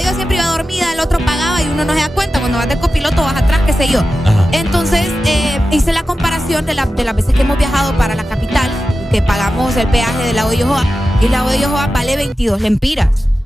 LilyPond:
<<
  \new Staff \with { instrumentName = "Lead electric guitar" } { \time 4/4 \key e \minor \tempo 4 = 78 r2 a'16 b'16 d''16 e''4~ e''16~ | e''8. g''16 e''16 d''8 a'16 b'4 r4 | r2 a'16 b'16 d''16 e''4~ e''16~ | e''8. g''16 e''16 d''8 a'16 e'4 r8 e''16 b'16 | }
  \new Staff \with { instrumentName = "Tonewheel organ" } { \time 4/4 \key e \minor <e g b>1 | \tuplet 3/2 { <gis c' f'>8 <g b e'>4~ } <g b e'>2. | \tuplet 3/2 { <gis c' f'>8 <g b e'>4~ } <g b e'>2. | \tuplet 3/2 { <gis f' c''>8 <g e' b'>4~ } <g e' b'>2. | }
  \new Staff \with { instrumentName = "Overdriven electric guitar" } { \clef bass \time 4/4 \key e \minor e,8 e,8 r8 b,8 e,8 e,8 b,8 e,8 | e,8 g,8 e,4 g,8 a,8 g,8 e,8 | e,8 e,8 r8 b,8 e,8 e,8 b,8 e,8 | e,8 g,8 e,4 g,8 a,8 g,8 e,8 | }
  \new Staff \with { instrumentName = "Fingered electric bass" } { \clef bass \time 4/4 \key e \minor e,,8 e,,8 r8 b,,8 e,,8 e,,8 b,,8 e,,8 | e,,8 g,,8 e,,4 g,,8 a,,8 g,,8 e,,8 | e,,8 e,,8 r8 b,,8 e,,8 e,,8 b,,8 e,,8 | e,,8 g,,8 e,,4 g,,8 a,,8 g,,8 e,,8 | }
  \new DrumStaff \with { instrumentName = "Drums" } \drummode { \time 4/4 <hho bd>8 hho8 <hho sn>8 <hho bd>8 <hho bd>16 sn16 hho8 <hho sn>8 hho8 | <cymc bd>8 hho8 <hho sn>8 <hho bd>8 <hho bd>16 sn16 hho8 <hho sn>8 hho8 | <hho bd>8 hho8 <hho sn>8 <hho bd>8 <hho bd>16 sn16 hho8 <hho sn>8 hho8 | <cymc bd>8 hho8 <hho sn>8 <hho bd>8 <hho bd>16 sn16 hho8 <hho sn>8 hho8 | }
>>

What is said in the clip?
yo siempre iba dormida, el otro pagaba y uno no se da cuenta. Cuando vas de copiloto vas atrás, qué sé yo. Ajá. Entonces eh, hice la comparación de, la- de las veces que hemos viajado para la capital, que pagamos el peaje de la de Yojoa, y la de Yojoa vale 22 lempiras.